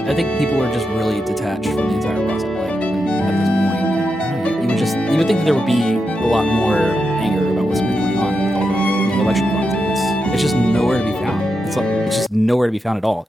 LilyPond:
<<
  \new Staff \with { instrumentName = "Violin" } { \time 3/4 \key d \major \tempo 4 = 118 e''4 d''4 r4 | a'16 d''8 b'16 cis''16 d''8 cis''16 d''16 e''8 fis''16 | g''2 fis''8 d''8 | e''16 g''8 d''16 e''16 fis''8 d''16 e''16 fis''8 g''16 |
a''2~ a''8 r8 | g''8 fis''8 g''8. b''16 cis'''8. b''16 | a''8. g''16 a''4 fis''4 | b'16 d''8 a'16 b'16 cis''8 b'16 cis''8 cis''8 | }
  \new Staff \with { instrumentName = "Grand piano" } { \time 3/4 \key d \major d,16 a,16 a16 d'16 fis'16 a'16 d''16 fis''16 d''16 fis'16 d'16 a,16 | d,16 a,16 a16 d'16 fis'16 a'16 d''16 fis''16 d''16 fis'16 d'16 a,16 | g,16 g16 b16 e'16 b'16 e'16 e''16 b''16 e''16 b'16 e'16 g16 | a,16 e16 cis'16 e'16 a'16 cis''16 e''16 a''16 e''16 a'16 e'16 e16 |
d,16 a,16 d'16 fis'16 a'16 d''16 fis''16 a''16 fis''16 a'16 fis'16 a,16 | b,,16 b,16 d'16 g'16 b'16 d''16 g''16 b''16 g''16 b'16 g'16 b,16 | cis,16 cis16 e'16 g'16 a'16 e''16 g''16 a''16 d,16 a,16 d'16 fis'16 | b,,16 fis,16 d'16 fis'16 g,16 d16 d'16 e'16 a,16 e16 a16 g'16 | }
  \new Staff \with { instrumentName = "Violin" } { \time 3/4 \key d \major fis'4 fis'4. r8 | fis'4 e'4 d'4 | e'2. | cis'2. |
d'8 fis'8 e'4 d'4 | d'2. | e'2 fis'4~ | fis'4 g'2 | }
  \new Staff \with { instrumentName = "Cello" } { \clef bass \time 3/4 \key d \major a'2~ a'8 r8 | a2 fis4 | e8 g8 fis8 e4. | e4 g4 a4~ |
a4 e8 d8 fis4 | g2.~ | g2 fis4~ | fis4 e2 | }
>>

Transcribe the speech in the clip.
I, I think people are just really detached from the entire process. Like, and at this point, because I don't know, you, you would just you would think that there would be a lot more anger about what's been going on with all the you know election frauds, and it's it's just nowhere to be found. It's it's just nowhere to be found at all.